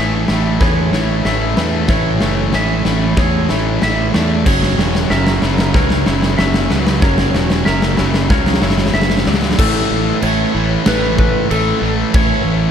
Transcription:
Already playing: A1 A3 C#4 G#4 C#5 E5
0.00 A2 E3 A3
0.28 A1 A2 E3 A3 E4, snare
0.60 E2 A2 E3 A3 G#4 B4 C#5, kick, snare
0.92 A1 A2 E3 A3 E4 C#5, snare
1.25 A1 A2 E3 A3 C#4 E5, snare
1.57 E2 A2 E3 A3 B4, snare
1.88 A1 A2 E3 A3 C#5, kick, snare
2.20 F#1 A2 E3 A3 C#4, snare
2.53 A1 A2 E3 A3 G#4 E5, snare
2.85 A1 A2 E3 A3 E4, snare
3.17 E2 A2 E3 A3 G#4 C#5, kick, snare
3.49 A1 A2 E3 A3 E4 C#5, snare
3.82 A1 A2 E3 A3 E5, snare
4.14 E2 A2 E3 A3 D5, snare
4.46 F#1 F#2 C#3 F#3 C#5, kick, snare, crash
4.63 snare
4.78 E1 F#2 C#3 F#3 C#4, snare
4.95 snare
5.10 F#1 F#2 C#3 F#3 A#4 E5, snare
5.27 snare
5.42 F#1 F#2 C#3 F#3 E4, snare
5.58 snare
5.74 C#2 F#2 C#3 F#3 A#4 B4 C#5, kick, snare
5.90 snare
6.06 F#1 F#2 C#3 F#3 E4 C#5, snare
6.22 snare
6.38 F#1 F#2 C#3 F#3 C#4 E5, snare
6.54 snare
6.70 C#2 F#2 C#3 F#3 B4, snare
6.87 snare
7.02 F#1 F#2 C#3 F#3 A#4 C#5, kick, snare
7.18 snare
7.34 E1 F#2 C#3 F#3 C#4, snare
7.50 snare
7.65 F#1 F#2 C#3 F#3 A#4 E5, snare
7.82 snare
7.97 F#1 F#2 C#3 F#3 E4, snare
8.14 snare
8.30 C#2 F#2 C#3 F#3 A#4 C#5, kick, snare
8.46 snare
8.54 snare
8.62 F#1 F#2 C#3 F#3 E4 C#5, snare
8.70 snare
8.78 snare
8.86 snare
8.94 F#1 F#2 C#3 F#3 E5, snare
9.02 snare
9.10 snare
9.18 snare
9.26 C#2 F#2 C#3 F#3 D5, snare
9.34 snare
9.42 snare
9.51 snare
9.59 A1 A2 E3 A3 A4, kick, crash
9.91 A1
10.22 A1 A2 E3 A3 C#5, crash
10.55 A1 A2 E3 A3
10.86 A1 A2 E3 A3 B4, snare, crash
11.18 B4, kick
11.51 A1 A2 E3 A3 A4, crash
11.82 A1 A2 E3 A3
12.14 A1 A2 E3 A3 C#5, kick, crash
12.46 A1

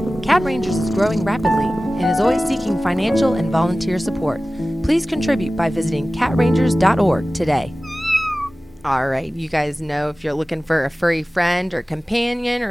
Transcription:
Already playing: D2 A2 D3 F#3 A3 A4 F#5
0.32 F#3
0.69 A2
1.08 E3
1.45 A3 A5
1.86 C#4
2.03 F#5
2.25 E4 E5
2.68 C#4
3.09 A2 C#5
3.14 E4
3.56 E3
4.06 C#4
4.59 E3
5.15 A2
5.76 E3
6.24 A1
6.30 E2
6.36 E3 A4
6.41 A3
6.47 C#4
6.52 E4

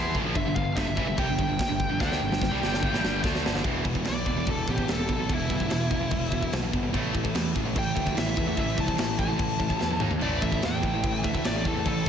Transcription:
Already playing: E2 E3 B3 E4 C6
0.13 A1 A2 E3, kick
0.24 A#1 A#2 F3
0.34 G1 G2 D3 E5, kick, crash
0.44 G1 G2 D3
0.55 G1 G2 D3 F5, kick
0.76 G1 G2 D3 E5, kick, snare, crash
0.86 G1 G2 D3
0.97 A1 A2 E3, kick
1.06 G1 G2 D3
1.16 C2 C3 G3 G5, kick, crash
1.26 G1 G2 D3
1.37 G1 G2 D3, kick
1.47 G1 G2 D3
1.57 muted distorted electric guitar stroke, muted picked electric bass stroke, kick, snare, crash
1.68 G1 G2 D3
1.80 kick
1.90 G1 G2 D3
1.99 D2 D3 A3 D4 G5, kick, snare
2.12 snare
2.19 G1 G2 D3
2.29 G1 G2 D3, snare
2.38 G1 G2 D3, kick
2.43 D3, snare
2.50 C2 C3 G3
2.59 G1 G2 D3 G3
2.63 G2 D3, snare
2.74 snare
2.80 G1 G2 D3, kick
2.91 A1 A2 E3, snare
3.00 G2 D3 G3
3.04 G1, snare
3.22 D2 D3 A3 D4, kick, snare
3.35 snare
3.42 G2 D3, snare
3.46 G1
3.53 G1 G2 D3, snare
3.62 E1 E2 B2 E3, kick, crash
3.84 E1 E2 B2, kick, crash
3.93 E2 B2, kick
4.04 B1 E2 B2, snare, crash
4.09 D5
4.26 E1 E2 B2, kick, crash
4.37 E2 B2
4.47 E1 E2 B2 A4, kick, crash
4.67 A1 E2 B2 G4, kick, crash
4.77 E2 B2, kick
4.87 E1 E2 B2, snare, crash
4.93 A4
4.98 E2 B2
5.08 B1 E2 B2, kick, crash
5.14 A4
5.18 E2 B2
5.27 E1 E2 B2, kick, crash
5.32 E3 E4
5.47 G1 E2 B2, kick, crash
5.58 E2 B2, kick
5.69 E1 E2 B2, snare, crash
5.91 E2 B2, kick, crash
6.01 E2 B2
6.11 E1 E2 B2, kick, crash
6.31 E1 E2 B2, kick, crash
6.41 E2 B2, kick
6.51 B1 E2 B2, snare, crash
6.63 E2 B2
6.72 G1 E2 B2, kick, crash
6.83 E2 B2
6.93 A1 A2 E3 A3, kick, crash
7.13 A1 A2 E3, kick, crash
7.24 A2 E3, kick
7.34 E2 A2 E3, snare, crash
7.55 A1 A2 E3, kick, crash
7.66 A2 E3
7.75 A1 A2 E3 G5, kick, crash
7.95 D2 A2 E3, kick, crash
8.06 A2 E3, kick
8.15 A1 A2 E3 E5, snare, crash
8.26 A2 E3
8.37 E2 A2 E3, kick, crash
8.47 A2 E3
8.57 A1 A2 E3 E5, kick, crash
8.61 A3
8.77 C2 A2 E3 A5, kick, crash
8.87 A2 E3, kick
8.98 A1 A2 E3, snare, crash
9.18 A2 E3 A5, kick, crash
9.29 A2 E3
9.39 A1 A2 E3, kick, crash
9.59 A1 A2 E3, kick, crash
9.70 A2 E3, kick
9.80 E2 A2 E3, snare
9.91 A2 E3, high tom
10.00 D#2 D#3 A#3 D#4, mid tom
10.11 D#3 A#3, floor tom
10.21 A1 A2 E3 A3 D5, crash
10.42 A1 A2 E3 E5, kick, crash
10.52 A2 E3, kick
10.62 E2 A2 E3 G5, snare, crash
10.83 A1 A2 E3, kick, crash
10.95 A2 E3
11.04 A1 A2 E3, kick, crash
11.24 D2 A2 E3 E5, kick, crash
11.35 A2 E3, kick
11.44 A1 A2 E3 D5, snare, crash
11.56 A2 E3
11.65 E2 A2 E3 A4, kick, crash
11.77 A2 E3
11.85 A1 A2 E3 A3 A4, kick, crash

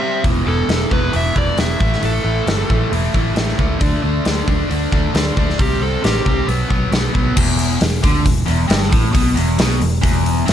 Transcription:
Already playing: E5
0.00 C3 G3 C4
0.24 E1 E2 B2 E3, kick, open hi-hat
0.45 E1 E2 B2 E3 A4
0.68 E1 E2 B2 E3, snare, open hi-hat
0.91 E1 E2 B2 E3 B4, kick
1.12 E1 E2 B2 E3 E5, open hi-hat
1.35 E1 E2 B2 E3 D5, kick
1.58 E1 E2 B2 E3 E5, snare, open hi-hat
1.79 A1 A2 E3 A3, kick
1.93 snare
2.01 A1 A2 E3 A3, open hi-hat
2.05 A4
2.24 A1 A2 E3 A3
2.47 G1 A2 E3 A3, snare, open hi-hat
2.70 A1 A2 E3 A3, kick
2.92 E1 A2 E3 A3, open hi-hat
3.14 A1 A2 E3 A3, kick
3.35 A1 A2 E3 A3, snare, open hi-hat
3.49 snare
3.58 C#2 A2 E3 A3, kick
3.79 D2 D3 A3 D4, kick, open hi-hat
4.02 D2 D3 A3 D4
4.25 D2 D3 A3 D4, snare, open hi-hat
4.47 D2 D3 A3 D4, kick
4.69 D2 D3 A3 D4, open hi-hat
4.92 D2 D3 A3 D4, kick
5.14 D2 D3 A3 D4, snare, open hi-hat
5.37 D2 D3 A3 D4, kick
5.50 snare
5.59 C2 C3 G3 C4 G4, kick, open hi-hat
5.80 C2 C3 G3 C4 A4
6.02 A1 C3 G3 C4 G4, snare, open hi-hat
6.25 C2 C3 G3 C4, kick
6.47 B1 B2 F#3 B3, open hi-hat
6.69 B1 B2 F#3 B3, kick
6.91 B1 B2 F#3 B3, snare, open hi-hat
7.13 B1 B2 F#3 B3, kick
7.36 E1 E2, kick, crash
7.59 open hi-hat
7.80 E1 E2, snare, open hi-hat
8.03 D2 D3, kick, open hi-hat
8.24 E1 E2, kick, open hi-hat
8.46 E1 E2, open hi-hat
8.67 G1 G2, snare, open hi-hat
8.83 snare
8.89 A1 A2, kick, open hi-hat
9.13 B1 B2, kick, open hi-hat
9.35 E1 E2, open hi-hat
9.58 B1 B2, snare, open hi-hat
9.80 E1 E2, open hi-hat
10.01 E1 E2, kick, open hi-hat
10.26 open hi-hat
10.46 G1 G2, snare, open hi-hat

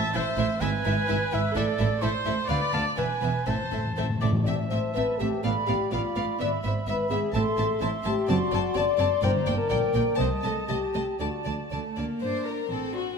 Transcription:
Already playing: A2 E5 A5
0.14 A1 A2 E4 C5 E5
0.37 A1 A2 E4 C5 E5
0.61 G#1 G#2 E4 B4 E5 G#5
0.85 G#1 G#2 E4 B4 E5
1.08 G#1 G#2 E4 B4 E5
1.32 G#1 G#2 E4 B4 E5
1.55 A1 A2 E4 A4 D5 E5
1.79 A1 A2 E4 A4 E5
2.01 A1 A2 E4 A4 C5 E5
2.25 A1 A2 E4 A4 E5
2.48 D2 B3 B4 D5 F5
2.72 D2 B3 B4 F5 A5
2.97 E1 E2 B3 B4 E5 G#5
3.21 E1 E2 B3 B4 E5
3.46 A1 A2 C4 A4 C5 E5 A5
3.55 A2
3.63 A2
3.71 A1 A2 C4 A4 E5
3.78 A2
3.85 A2
3.93 A2 C4 A4 C5
3.98 A1 A2 E5
4.09 A2
4.17 A2 C4 E5
4.21 A1 A2 A4 D5
4.32 A2
4.44 A1 A2 C4 D5 E5 A5
4.49 E5
4.70 A1 A2 C4 C5 E5
4.94 A1 A2 C4 B4 E5
5.19 A1 A2 C4 G4 E5
5.43 A1 A2 B3 A4 D5 F5 B5
5.67 A1 A2 B3 G4 D5 F5
5.92 A1 A2 B3 F4 D5 F5 B5
6.16 A1 A2 B3 D5 F5
6.40 G#1 G#2 B3 D5 E5 B5
6.64 G#1 G#2 B3 C5 E5
6.87 G#1 G#2 B3 B4 E5 B5
7.10 G#1 G#2 B3 G#4 E5
7.33 A1 A2 C4 A4 E5 A5 C6
7.58 A1 A2 C4 E5 A5
7.80 A1 A2 C4 E4 E5 A5 C6
8.03 A1 A2 C4 G4 E5 A5
8.28 F#1 F#2 C4 F#4 D5 A5 C6
8.51 F#1 F#2 C4 D5 A5
8.75 F#1 F#2 C4 D5 A5 C6
8.98 F#1 F#2 C4 D5 A5
9.22 G1 G2 A#3 C5 D5 G5 A#5
9.46 G1 G2 A#3 D5 G5 A5
9.58 A#4
9.69 A#1 A#2 A#3 D5 G5
9.93 A#1 A#2 A#3 D5 G5
10.17 C2 C3 A3 C5 D#5 A5
10.42 C2 C3 A3 A4 D#5 A5
10.68 C2 C3 A3 G4 D#5 A5
10.94 C2 C3 A3 D#5 A5
11.20 D2 D3 A3 F#4 D5 A5
11.44 D2 D3 A3 D5 A5
11.71 D2 D3 A3 D5 A5
11.97 D2 D3 A#3 D5 A5
12.22 G2 D4 C5
12.46 D4 A#4 A#5
12.70 A1 C4 A4
12.93 D4 F#4 C6

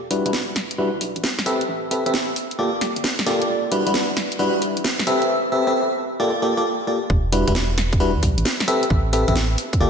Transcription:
Already playing: E1
0.11 G3 D4 E4 F#4 B4, open hi-hat
0.26 E1 G3 D4 E4 F#4 B4, closed hi-hat
0.33 snare
0.56 snare, open hi-hat
0.71 closed hi-hat
0.78 G3 D4 E4 F#4 B4
0.93 E2
1.01 B1, open hi-hat
1.16 A1, closed hi-hat
1.24 snare
1.39 snare, closed hi-hat
1.46 C4 G4 A4 B4 E5, open hi-hat
1.61 closed hi-hat
1.69 A1
1.91 C4 G4 A4 B4 E5, open hi-hat
2.06 A1 C4 G4 A4 B4 E5, closed hi-hat
2.14 snare
2.36 open hi-hat
2.51 closed hi-hat
2.59 G1 A#3 F4 G4 A4 D5
2.81 snare, open hi-hat
2.96 G1, closed hi-hat
3.04 snare
3.19 snare, closed hi-hat
3.26 G1 A#3 F4 G4 A4 D5, snare, open hi-hat
3.42 closed hi-hat
3.49 E1
3.72 G3 D4 E4 F#4 B4, open hi-hat
3.86 E1 G3 D4 E4 F#4 B4, closed hi-hat
3.94 snare
4.17 snare, open hi-hat
4.32 closed hi-hat
4.39 G3 D4 E4 F#4 B4
4.54 E2
4.62 B1, open hi-hat
4.77 A1, closed hi-hat
4.84 snare
4.99 snare, closed hi-hat
5.07 C4 G4 A4 B4 E5, open hi-hat
5.22 closed hi-hat
5.52 C4 G4 A4 B4 E5
5.67 C4 G4 A4 B4 E5
6.20 A#3 F4 G4 A4 D5
6.42 A#3 F4 G4 A4 D5
6.57 A#3 F4 G4 A4 D5
6.87 A#3 F4 G4 A4 D5
7.10 E1, kick
7.32 G3 D4 E4 F#4 B4, open hi-hat
7.47 E1 G3 D4 E4 F#4 B4, kick, closed hi-hat
7.55 snare
7.78 snare, open hi-hat
7.93 kick, closed hi-hat
8.00 G3 D4 E4 F#4 B4
8.15 E2
8.23 B1, kick, open hi-hat
8.38 A1, closed hi-hat
8.45 snare
8.60 snare, closed hi-hat
8.68 C4 G4 A4 B4 E5, open hi-hat
8.83 closed hi-hat
8.90 A1, kick
9.13 C4 G4 A4 B4 E5, open hi-hat
9.28 A1 C4 G4 A4 B4 E5, kick, closed hi-hat
9.36 snare
9.58 open hi-hat
9.73 kick, closed hi-hat
9.80 G1 A#3 F4 G4 A4 D5

